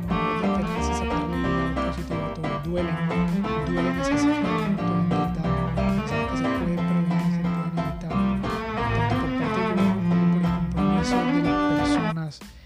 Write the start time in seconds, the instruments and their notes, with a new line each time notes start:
0.09 upright bass G1, steel-string acoustic guitar D3 F3 A#3 D4 G4, cello A3
0.42 steel-string acoustic guitar D3 F3 A#3 D4 G4, cello G3
0.63 cello A3
0.75 upright bass D2, steel-string acoustic guitar D3 F3 A#3 D4 G4, cello A#3
1.10 steel-string acoustic guitar D3 F3 A#3 D4 G4
1.29 cello C4
1.43 upright bass C2, steel-string acoustic guitar C3 G3 A#3 E4 G4
1.76 steel-string acoustic guitar C3 G3 A#3 E4 G4
2.10 upright bass G1, steel-string acoustic guitar C3 G3 A#3 E4 G4
2.43 steel-string acoustic guitar C3 G3 A#3 E4 G4
2.77 upright bass F2, cello E3, steel-string acoustic guitar F3 C4 E4 A4
3.10 steel-string acoustic guitar F3 C4 E4 A4, cello F3
3.32 cello G3
3.44 upright bass C2, steel-string acoustic guitar F3 C4 E4 A4, cello A3
3.65 cello C4
3.77 steel-string acoustic guitar F3 C4 E4 A4
3.98 cello C#4
4.10 upright bass A#1, steel-string acoustic guitar D3 F3 A#3 D4 G4, cello D4
4.43 upright bass G1, steel-string acoustic guitar D3 F3 A#3 D4 G4, cello A3
4.66 cello G3
4.77 upright bass A1, steel-string acoustic guitar D3 F3 A#3 D4 G4, cello F3
5.10 upright bass A#1, steel-string acoustic guitar D3 F3 A#3 D4 G4
5.43 upright bass C2, steel-string acoustic guitar C3 G3 A#3 E4 G4, cello E3
5.64 cello E3
5.77 steel-string acoustic guitar C3 G3 A#3 E4 G4, cello G3
5.98 cello A3
6.10 upright bass G2, steel-string acoustic guitar C3 G3 A#3 E4 G4, cello A#3
6.31 cello C4
6.44 steel-string acoustic guitar C3 G3 A#3 E4 G4
6.64 cello F3
6.77 upright bass F2, steel-string acoustic guitar F3 C4 E4 A4
7.10 steel-string acoustic guitar F3 C4 E4 A4
7.44 upright bass E2, steel-string acoustic guitar F3 C4 E4 A4
7.76 upright bass D2, steel-string acoustic guitar F3 C4 E4 A4
8.10 upright bass C2, steel-string acoustic guitar C3 F3 A#3 F4 G4, cello G3
8.43 upright bass A#1, steel-string acoustic guitar C3 F3 A#3 F4 G4, cello A3
8.76 upright bass A1, steel-string acoustic guitar C3 F3 A#3 F4 G4, cello A#3
9.10 upright bass G1, steel-string acoustic guitar C3 F3 A#3 F4 G4, cello C4
9.43 upright bass F1, steel-string acoustic guitar F3 C4 E4 A4, cello A3
9.76 upright bass A1, steel-string acoustic guitar F3 C4 E4 A4, cello G3
9.96 cello F3
10.10 steel-string acoustic guitar F3 C4 E4 A4
10.31 muted upright bass stroke
10.43 upright bass C2, steel-string acoustic guitar F3 C4 E4 A4
10.76 upright bass D2, steel-string acoustic guitar D3 F3 B3 D4 G4, cello G3
10.97 cello B3
11.11 upright bass E2, steel-string acoustic guitar D3 F3 B3 D4 G4
11.30 cello D4
11.43 upright bass F2, steel-string acoustic guitar D3 F3 B3 D4 G4, cello D4
11.78 upright bass G2, steel-string acoustic guitar D3 F3 B3 D4 G4
11.97 cello A3, muted upright bass stroke